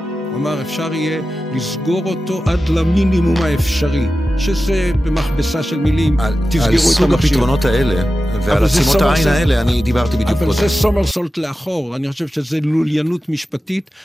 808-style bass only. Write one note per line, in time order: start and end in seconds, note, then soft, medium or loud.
2.46 3.55 C#2 loud
3.59 4.06 C#2 loud
4.04 4.17 E2 loud
4.15 4.26 C#2 loud
4.27 4.92 F#1 loud
4.94 5.41 F#1 loud
5.40 5.50 C#2 loud
5.85 6.06 F#2 loud
6.07 7.16 G#1 loud
7.20 8.51 G#1 loud
8.55 9.42 G#1 loud
9.46 9.67 B1 loud
9.68 10.77 C#2 loud
10.81 11.11 C#2 loud